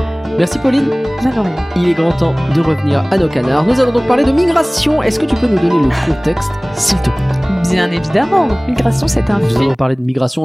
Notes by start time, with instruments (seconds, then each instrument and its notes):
Already playing: upright bass D2, five-string banjo D4 G4
0.00 steel-string acoustic guitar D3, five-string banjo A3
0.24 steel-string acoustic guitar D3 A3 D4 F4, five-string banjo D4
0.38 steel-string acoustic guitar D4 F4, five-string banjo G4
0.51 upright bass A1, steel-string acoustic guitar A2, five-string banjo D4, mandolin F5
0.65 five-string banjo G4, mandolin F#5
0.78 steel-string acoustic guitar D3 A3 D4 F4, five-string banjo D4, mandolin G5
0.91 five-string banjo G4, mandolin A5
1.04 upright bass G1, steel-string acoustic guitar G2, five-string banjo D4, mandolin B5
1.18 five-string banjo G4, mandolin G5
1.31 steel-string acoustic guitar D3 G3 B3 G4, five-string banjo G3, mandolin A5
1.44 steel-string acoustic guitar B3 G4, five-string banjo D4, mandolin F5
1.57 upright bass D2, steel-string acoustic guitar D3, five-string banjo G4, mandolin G5
1.70 five-string banjo G3, mandolin F5
1.84 steel-string acoustic guitar D3 G3 B3 G4, five-string banjo D4, mandolin E5
1.97 five-string banjo G4, mandolin D#5
2.10 upright bass C2, steel-string acoustic guitar C3, five-string banjo G3, mandolin E5
2.25 five-string banjo E4, mandolin C5
2.37 steel-string acoustic guitar E3 G3 C4 E4, five-string banjo C4, mandolin B4
2.51 steel-string acoustic guitar C4 E4, five-string banjo G4, mandolin D5
2.63 upright bass G2, steel-string acoustic guitar G2, five-string banjo C4, mandolin E5
2.78 five-string banjo G4
2.90 steel-string acoustic guitar E3 G3 C4 E4, five-string banjo E4
3.04 steel-string acoustic guitar C4 E4, five-string banjo G4
3.17 upright bass D2, steel-string acoustic guitar D3, five-string banjo D4
3.30 mandolin C6
3.43 steel-string acoustic guitar D3 A3 D4 F4, five-string banjo A3, mandolin D6
3.57 five-string banjo D4, mandolin B5
3.70 upright bass A1, steel-string acoustic guitar A2, five-string banjo G4, mandolin A5
3.84 five-string banjo A3, mandolin G5
3.97 steel-string acoustic guitar D3 A3 D4 F4, five-string banjo D4, mandolin E5
4.10 five-string banjo G4, mandolin G5
4.24 upright bass D2, steel-string acoustic guitar D3, five-string banjo A3, mandolin F5
4.38 five-string banjo D4, mandolin E5
4.50 steel-string acoustic guitar D3 A3 D4 F4, five-string banjo D4, mandolin D5
4.64 five-string banjo A3, mandolin C5
4.77 upright bass A1, steel-string acoustic guitar A2, five-string banjo D4, mandolin D5
4.90 five-string banjo G4, mandolin F5
5.02 steel-string acoustic guitar D3 A3 D4 F4, five-string banjo D4
5.17 five-string banjo D4, steel-string acoustic guitar D4 F4
5.30 upright bass D2, steel-string acoustic guitar D3, five-string banjo G3
5.36 five-string banjo A3
5.43 five-string banjo D4, mandolin E5
5.56 steel-string acoustic guitar D3 A3 D4 F4, five-string banjo A3, mandolin G5
5.70 five-string banjo D4, mandolin B5
5.83 upright bass B1, five-string banjo D4, mandolin A5
5.97 five-string banjo G4, mandolin D5
6.09 upright bass A1, steel-string acoustic guitar A2, five-string banjo D4, mandolin F5
6.23 five-string banjo G4, mandolin A5
6.36 upright bass G1, steel-string acoustic guitar G2, five-string banjo G3, mandolin B5
6.50 five-string banjo B3, mandolin A5
6.62 upright bass A1, steel-string acoustic guitar D3 G3 B3 G4, five-string banjo D4, mandolin G5
6.77 five-string banjo G3, steel-string acoustic guitar B3 G4, mandolin F5
6.89 upright bass B1, steel-string acoustic guitar D3, five-string banjo B3, mandolin G5
7.03 five-string banjo G4, mandolin B4
7.16 upright bass C2, steel-string acoustic guitar D3 G3 B3 G4, five-string banjo B3, mandolin D5
7.29 steel-string acoustic guitar B3 G4, five-string banjo D4, mandolin G5
7.42 upright bass D2, steel-string acoustic guitar D3, five-string banjo A3, mandolin F5
7.57 five-string banjo D4
7.69 steel-string acoustic guitar D3 A3 D4 F4, five-string banjo D4
7.83 steel-string acoustic guitar D4 F4, five-string banjo G4, mandolin D5
7.96 upright bass A1, steel-string acoustic guitar A2, five-string banjo D4, mandolin C5
8.09 five-string banjo A3, mandolin D5
8.22 steel-string acoustic guitar D3 A3 D4 F4, five-string banjo D4, mandolin E5
8.36 five-string banjo A3, mandolin G5
8.49 upright bass D2, steel-string acoustic guitar D3, five-string banjo A3, mandolin F5
8.75 upright bass C2, steel-string acoustic guitar D3 A3 D4 F4, five-string banjo A3
8.90 five-string banjo D4
9.02 upright bass B1, steel-string acoustic guitar A2, five-string banjo D4
9.16 five-string banjo G4
9.29 upright bass A1, steel-string acoustic guitar D3 A3 D4 F4, five-string banjo D4
9.43 five-string banjo G4
9.55 upright bass G1, steel-string acoustic guitar G2, five-string banjo G3, mandolin B5
9.69 five-string banjo B3, mandolin A5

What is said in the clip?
Merci Pauline. Pas de rien. Il est grand temps de revenir à nos canards. Nous allons donc parler de migration. Est-ce que tu peux nous donner le contexte, s'il te plaît? Bien évidemment. Donc Migration, c'est un Nous film. allons parler de migration.